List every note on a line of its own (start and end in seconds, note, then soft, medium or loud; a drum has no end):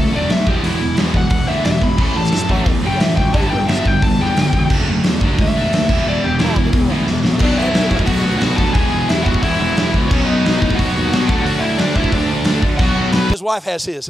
0.00 0.11 D3 medium
0.00 0.26 D3 medium
0.00 0.12 F#3 medium
0.00 0.11 A3 medium
0.00 0.12 A3 medium
0.00 0.28 A3 medium
0.00 0.29 D4 medium
0.00 0.12 A4 medium
0.13 0.26 E1 loud
0.13 0.29 D3 medium
0.13 0.29 F#3 medium
0.13 0.29 A3 loud
0.13 0.29 D4 loud
0.13 0.30 D4 loud
0.13 0.31 D5 medium
0.28 0.43 B1 medium
0.28 0.45 D3 medium
0.28 0.46 F#3 medium
0.28 0.46 A3 medium
0.28 0.46 D4 medium
0.28 0.47 E5 medium
0.28 snare loud
0.28 open hi-hat medium
0.46 0.60 E1 medium
0.46 0.94 E2 medium
0.46 0.96 B2 medium
0.46 0.62 E3 loud
0.46 0.98 E3 loud
0.46 0.63 G#3 loud
0.46 0.64 B3 loud
0.46 0.65 G4 medium
0.46 kick medium
0.63 0.76 E1 loud
0.63 0.80 E2 medium
0.63 0.80 B2 loud
0.63 0.79 E3 medium
0.63 0.80 E3 loud
0.63 0.79 G#3 medium
0.63 0.80 B3 loud
0.63 0.97 E4 loud
0.63 open hi-hat medium
0.80 0.94 E1 medium
0.80 0.96 E2 medium
0.80 0.96 B2 medium
0.80 0.96 E3 medium
0.80 0.96 G#3 medium
0.96 1.11 E1 loud
0.96 1.47 E2 medium
0.96 1.47 B2 medium
0.96 1.46 E3 medium
0.96 1.14 E3 medium
0.96 1.14 G#3 medium
0.96 1.15 B3 medium
0.96 snare loud
0.96 open hi-hat medium
1.14 1.28 E1 medium
1.14 1.29 E2 medium
1.14 1.29 B2 medium
1.14 1.30 E3 medium
1.14 1.30 G#3 medium
1.14 1.48 F#5 medium
1.14 kick medium
1.30 1.44 E1 loud
1.30 1.46 E2 medium
1.30 1.46 B2 medium
1.30 1.47 E3 medium
1.30 1.47 G#3 medium
1.30 kick loud
1.30 open hi-hat medium
1.47 1.62 D2 loud
1.47 1.82 E2 medium
1.47 1.82 B2 medium
1.47 1.81 E3 medium
1.47 1.64 E3 loud
1.47 1.64 G#3 medium
1.47 1.65 B3 loud
1.47 1.64 E5 loud
1.65 1.78 E1 medium
1.65 1.80 E2 medium
1.65 1.81 B2 loud
1.65 1.80 E3 medium
1.65 1.81 G#3 medium
1.65 1.82 E5 medium
1.65 snare loud
1.65 open hi-hat medium
1.81 1.95 E1 medium
1.81 1.97 E2 medium
1.81 1.97 B2 medium
1.81 1.97 E3 medium
1.81 1.98 G#3 medium
1.81 1.99 B5 medium
1.81 kick medium
1.97 2.12 A1 medium
1.97 2.14 A2 medium
1.97 2.49 A2 medium
1.97 2.15 E3 loud
1.97 2.49 E3 loud
1.97 2.15 A3 loud
1.97 2.47 A3 loud
1.97 2.17 B5 medium
1.97 kick loud
1.97 crash loud
2.15 2.29 A1 medium
2.15 2.31 A2 medium
2.15 2.31 E3 medium
2.15 2.50 A5 medium
2.32 2.47 F#2 medium
2.32 2.48 A2 medium
2.32 2.48 E3 medium
2.32 2.48 E3 loud
2.32 snare loud
2.32 open hi-hat medium
2.48 2.63 A1 medium
2.48 2.66 A2 medium
2.48 2.98 A2 medium
2.48 3.00 E3 medium
2.48 2.66 E3 medium
2.48 2.99 A3 medium
2.48 2.67 A3 loud
2.48 kick medium
2.66 2.79 E2 medium
2.66 2.82 A2 medium
2.66 2.83 A2 medium
2.66 2.82 E3 loud
2.66 2.83 E3 medium
2.66 kick loud
2.66 open hi-hat medium
2.83 2.96 F#1 medium
2.83 3.00 A2 medium
2.83 3.00 E3 loud
2.83 3.00 E3 medium
2.83 3.00 A3 loud
2.83 3.01 A3 loud
2.87 3.00 G5 loud
2.99 3.13 D2 loud
2.99 3.33 A2 medium
2.99 3.17 A2 medium
2.99 3.34 E3 medium
2.99 3.17 E3 medium
2.99 3.35 A3 medium
2.99 3.16 E5 medium
2.99 snare loud
2.99 open hi-hat medium
3.16 3.31 C#2 medium
3.16 3.33 A2 medium
3.16 3.34 A2 medium
3.16 3.33 E3 medium
3.16 3.34 E3 medium
3.16 3.33 G5 loud
3.16 kick medium
3.33 3.47 G1 loud
3.33 3.84 G2 medium
3.33 3.85 D3 loud
3.33 3.51 G3 loud
3.33 3.51 B3 loud
3.33 3.52 D4 loud
3.33 3.50 A5 medium
3.33 kick loud
3.33 open hi-hat medium
3.37 3.85 G3 loud
3.50 3.65 G1 medium
3.50 3.67 G2 medium
3.50 3.67 D3 medium
3.50 3.68 G3 medium
3.50 3.68 B3 medium
3.50 3.67 G5 medium
3.68 3.81 G1 medium
3.68 3.84 G2 loud
3.68 3.85 D3 loud
3.68 3.85 G3 loud
3.68 3.85 G3 medium
3.68 3.86 B3 loud
3.68 3.86 D4 loud
3.68 3.87 E5 medium
3.68 snare loud
3.68 open hi-hat medium
3.85 3.98 G1 medium
3.85 4.34 G2 medium
3.85 4.36 D3 medium
3.85 4.36 G3 medium
3.85 4.02 G3 medium
3.85 4.02 B3 medium
3.85 4.03 G5 medium
3.85 kick medium
4.02 4.16 G1 loud
4.02 4.19 G2 medium
4.02 4.19 D3 medium
4.02 4.19 G3 medium
4.02 4.19 B3 medium
4.02 4.19 A5 loud
4.02 kick loud
4.02 open hi-hat medium
4.19 4.32 E2 loud
4.19 4.36 G2 loud
4.19 4.36 D3 medium
4.19 4.37 G3 medium
4.19 4.37 G3 loud
4.19 4.37 B3 medium
4.19 4.70 G5 loud
4.23 4.37 D4 loud
4.35 4.50 G1 medium
4.35 4.69 G2 medium
4.35 4.69 D3 medium
4.35 4.71 G3 medium
4.35 snare loud
4.35 open hi-hat medium
4.39 4.53 G3 medium
4.39 4.54 B3 medium
4.53 4.66 E1 medium
4.53 4.69 G2 medium
4.53 4.69 D3 medium
4.53 4.71 G3 medium
4.53 4.71 B3 medium
4.53 kick medium
4.70 4.84 F#1 medium
4.70 5.20 D3 loud
4.70 4.88 F#3 medium
4.70 5.21 A3 loud
4.70 5.21 D4 loud
4.70 4.88 D4 loud
4.70 kick loud
4.70 crash loud
4.74 4.88 A3 loud
4.88 5.01 F#1 loud
4.88 5.04 D3 medium
4.88 5.04 F#3 medium
4.88 5.04 A3 medium
5.04 5.19 E2 loud
5.04 5.21 D3 medium
5.04 5.21 F#3 medium
5.04 5.21 A3 medium
5.04 snare loud
5.04 open hi-hat medium
5.21 5.34 F#1 loud
5.21 5.37 F#3 loud
5.21 5.38 A3 loud
5.21 5.73 A3 medium
5.21 5.72 D4 loud
5.21 5.38 D4 loud
5.21 kick medium
5.25 5.71 D3 medium
5.38 5.51 C#2 loud
5.38 5.54 D3 medium
5.38 5.54 F#3 medium
5.38 5.54 A3 medium
5.38 5.55 A3 medium
5.38 6.06 E5 loud
5.38 kick loud
5.38 open hi-hat medium
5.56 5.69 E1 medium
5.56 5.72 D3 loud
5.56 5.71 F#3 medium
5.56 5.71 A3 medium
5.56 5.72 A3 medium
5.56 5.73 D4 medium
5.56 5.73 D4 loud
5.72 5.86 D#2 medium
5.72 5.88 D3 medium
5.72 5.88 F#3 medium
5.72 5.88 A3 medium
5.72 5.89 A3 medium
5.72 5.90 D4 medium
5.72 snare loud
5.72 open hi-hat medium
5.89 6.02 E1 medium
5.89 6.38 E2 medium
5.89 6.40 B2 loud
5.89 6.05 E3 loud
5.89 6.40 E3 loud
5.89 6.06 B3 loud
5.89 6.05 E4 loud
5.89 kick loud
5.89 crash loud
6.06 6.20 E1 medium
6.06 6.23 E2 medium
6.06 6.23 B2 loud
6.06 6.21 E3 medium
6.06 6.23 E3 loud
6.06 6.21 B3 loud
6.06 6.23 E4 loud
6.06 6.24 D5 medium
6.22 6.37 E1 medium
6.22 6.39 E2 medium
6.22 6.39 B2 medium
6.22 6.38 E3 medium
6.22 6.38 B3 medium
6.22 6.40 G4 medium
6.39 6.54 E1 loud
6.39 6.90 E2 medium
6.39 6.91 B2 medium
6.39 6.55 E3 loud
6.39 6.56 B3 medium
6.39 6.73 E4 medium
6.39 6.57 E4 loud
6.39 snare loud
6.39 open hi-hat medium
6.43 6.90 E3 medium
6.56 6.70 E1 loud
6.56 6.71 E2 medium
6.56 6.71 B2 medium
6.56 6.72 E3 medium
6.56 6.72 B3 loud
6.56 kick medium
6.72 6.86 E1 medium
6.72 6.88 E2 medium
6.72 6.88 B2 medium
6.72 6.89 E3 medium
6.72 6.89 B3 medium
6.72 kick loud
6.72 open hi-hat medium
6.90 7.04 D2 medium
6.90 7.06 E2 medium
6.90 7.25 B2 medium
6.90 7.06 E3 medium
6.90 7.24 E3 medium
6.90 7.06 B3 loud
6.90 7.07 E4 medium
6.94 7.25 E2 medium
7.07 7.21 E1 loud
7.07 7.23 E2 medium
7.07 7.23 B2 medium
7.07 7.23 E3 medium
7.07 7.23 B3 medium
7.07 snare medium
7.23 7.37 A#1 medium
7.23 7.40 E2 medium
7.23 7.39 B2 medium
7.23 7.40 E3 medium
7.23 7.40 B3 medium
7.23 snare medium
7.39 7.72 B1 loud
7.39 8.58 B2 loud
7.39 7.56 B2 loud
7.39 8.59 F#3 loud
7.39 7.56 F#3 loud
7.39 7.56 B3 loud
7.39 8.59 B3 loud
7.39 7.58 D4 medium
7.39 7.58 D5 medium
7.39 kick loud
7.39 crash loud
7.43 8.57 D4 loud
7.56 7.72 B2 loud
7.56 7.73 F#3 medium
7.56 7.74 B3 loud
7.56 7.90 E4 medium
7.56 7.89 E5 medium
7.73 7.90 B1 loud
7.73 7.90 B2 medium
7.73 7.90 F#3 medium
7.73 7.90 B3 medium
7.73 snare loud
7.73 open hi-hat medium
7.90 8.07 A2 loud
7.90 8.06 B2 loud
7.90 8.06 F#3 loud
7.90 8.08 B3 loud
7.90 7.96 E4 medium
7.90 7.95 E5 loud
7.90 kick medium
7.99 kick medium
8.06 8.24 B1 medium
8.06 8.24 B2 medium
8.06 8.23 F#3 medium
8.06 8.24 B3 medium
8.06 8.38 F#4 medium
8.06 8.37 F#5 medium
8.06 kick loud
8.06 open hi-hat medium
8.24 8.40 D2 loud
8.24 8.39 B2 medium
8.24 8.40 F#3 medium
8.24 8.41 B3 loud
8.38 8.57 B1 loud
8.38 8.56 B2 medium
8.38 8.56 F#3 medium
8.38 8.56 B3 loud
8.38 8.57 F#4 medium
8.38 8.56 F#5 medium
8.38 snare loud
8.38 open hi-hat medium
8.56 8.75 D2 loud
8.56 8.73 B2 medium
8.56 8.74 F#3 medium
8.56 10.13 B3 loud
8.56 8.77 B3 medium
8.56 8.75 D4 medium
8.56 8.74 A4 medium
8.56 8.73 A5 medium
8.56 kick medium
8.61 8.75 B2 medium
8.61 8.76 F#3 medium
8.73 8.91 E1 loud
8.73 8.91 E2 loud
8.73 8.91 B2 loud
8.73 8.90 E3 loud
8.73 9.93 E3 medium
8.73 9.93 G#3 medium
8.73 9.07 G#4 medium
8.73 9.08 G#5 medium
8.73 kick loud
8.73 open hi-hat medium
8.78 9.93 B3 loud
8.78 9.91 E4 loud
8.91 9.08 E1 medium
8.91 9.08 E2 medium
8.91 9.09 B2 medium
8.91 9.09 E3 loud
9.09 9.25 E1 medium
9.09 9.26 E2 medium
9.09 9.25 B2 medium
9.09 9.25 E3 medium
9.09 9.26 E4 medium
9.09 9.23 E5 medium
9.09 snare loud
9.09 open hi-hat medium
9.23 9.42 E1 medium
9.23 9.43 B2 loud
9.23 9.44 E3 loud
9.23 9.41 F#4 medium
9.23 9.42 F#5 medium
9.23 kick medium
9.27 9.42 E2 loud
9.34 kick medium
9.42 9.59 E1 loud
9.42 9.60 E2 loud
9.42 9.58 B2 medium
9.42 9.58 E3 loud
9.42 9.91 E4 medium
9.42 9.90 E5 medium
9.42 kick loud
9.42 open hi-hat medium
9.59 9.76 E1 loud
9.59 9.76 E2 medium
9.59 9.77 B2 medium
9.59 9.77 E3 loud
9.77 9.93 E1 medium
9.77 9.95 E2 medium
9.77 9.94 B2 loud
9.77 9.93 E3 loud
9.77 snare loud
9.77 open hi-hat medium
9.92 10.10 C#2 medium
9.92 10.11 B2 medium
9.92 10.10 E3 loud
9.92 10.09 E3 medium
9.92 10.10 G#3 medium
9.92 10.10 B3 medium
9.92 10.09 E4 medium
9.92 kick medium
9.96 10.11 E2 medium
10.08 10.42 B1 loud
10.08 11.27 B2 loud
10.08 11.31 F#3 loud
10.08 11.28 B3 medium
10.08 10.27 C#4 medium
10.08 10.24 C#5 medium
10.08 kick loud
10.08 crash loud
10.13 10.28 B2 medium
10.13 10.28 F#3 loud
10.13 10.27 B3 loud
10.13 11.29 D#4 loud
10.25 10.45 F#3 medium
10.25 10.45 B3 loud
10.25 10.59 D#4 medium
10.25 10.57 D#5 medium
10.29 10.44 B2 medium
10.45 10.61 B1 loud
10.45 10.61 B2 medium
10.45 10.62 F#3 medium
10.45 10.60 B3 loud
10.45 snare loud
10.45 open hi-hat medium
10.58 10.78 A2 medium
10.58 10.79 F#3 loud
10.58 10.79 B3 loud
10.58 10.77 D#4 medium
10.58 10.77 D#5 loud
10.58 kick loud
10.63 10.78 B2 loud
10.70 kick medium
10.75 11.09 F#4 medium
10.75 11.07 F#5 loud
10.75 kick loud
10.79 10.94 B1 loud
10.79 10.95 B2 medium
10.79 10.96 F#3 loud
10.79 10.94 B3 loud
10.79 open hi-hat medium
10.95 11.11 D#2 loud
10.95 11.11 B2 medium
10.95 11.13 F#3 medium
10.95 11.12 B3 loud
11.09 11.27 B1 medium
11.09 11.28 B2 medium
11.09 11.28 F#4 medium
11.09 11.28 F#5 loud
11.09 open hi-hat medium
11.13 11.30 F#3 medium
11.13 11.29 B3 loud
11.13 snare loud
11.25 11.44 A4 medium
11.25 11.44 A5 loud
11.29 11.45 D2 medium
11.29 11.46 D3 loud
11.29 12.45 D3 medium
11.29 12.47 F#3 loud
11.29 11.46 A3 loud
11.29 12.47 A3 loud
11.29 11.45 D4 loud
11.29 kick loud
11.33 12.48 D4 loud
11.41 11.61 D2 loud
11.41 11.61 F#4 medium
11.41 11.59 F#5 loud
11.46 11.61 D3 loud
11.46 11.62 A3 loud
11.46 11.63 D4 loud
11.46 open hi-hat medium
11.59 11.78 D2 loud
11.59 11.79 D3 medium
11.59 11.79 A3 loud
11.59 11.78 E5 medium
11.63 11.79 D4 loud
11.63 11.79 E4 medium
11.78 11.94 D2 loud
11.78 11.93 D3 medium
11.78 11.94 A3 medium
11.78 11.95 D4 loud
11.78 11.95 D4 medium
11.78 11.96 D5 medium
11.78 snare loud
11.78 open hi-hat medium
11.94 12.12 D2 medium
11.94 12.12 D3 loud
11.94 12.10 A3 loud
11.94 12.10 D4 loud
11.94 12.13 E5 medium
11.94 kick medium
11.99 12.13 E4 medium
12.04 kick medium
12.11 12.28 D2 loud
12.11 12.28 D3 medium
12.11 12.28 A3 medium
12.11 12.29 D4 loud
12.11 12.61 D4 medium
12.11 12.63 D5 loud
12.11 kick loud
12.11 open hi-hat medium
12.29 12.45 D2 loud
12.29 12.45 D3 loud
12.29 12.44 A3 loud
12.29 12.44 D4 loud
12.45 12.62 D2 medium
12.45 12.60 D3 medium
12.45 12.62 D3 medium
12.45 12.63 F#3 medium
12.45 12.61 A3 medium
12.45 12.62 D4 loud
12.45 snare loud
12.45 open hi-hat medium
12.50 12.64 A3 medium
12.50 12.64 D4 medium
12.62 12.78 D3 medium
12.62 12.79 D3 medium
12.62 12.79 A3 loud
12.62 12.79 D4 loud
12.62 kick medium
12.77 13.11 B1 loud
12.77 12.96 B2 loud
12.77 13.34 B2 medium
12.77 12.95 F#3 loud
12.77 12.95 B3 loud
12.77 13.12 F#4 medium
12.77 13.10 F#5 loud
12.77 kick loud
12.77 crash loud
12.82 13.34 F#3 loud
12.82 13.34 B3 loud
12.82 13.34 D4 loud
12.96 13.11 B2 medium
12.96 13.11 F#3 loud
12.96 13.13 B3 medium
13.12 13.29 B1 medium
13.12 13.30 B2 medium
13.12 13.30 F#3 medium
13.12 13.31 B3 medium
13.12 13.27 B5 loud
13.12 snare loud
13.12 open hi-hat medium
13.16 13.31 B4 medium
13.28 13.34 A2 medium
13.28 13.34 B5 loud
13.28 kick medium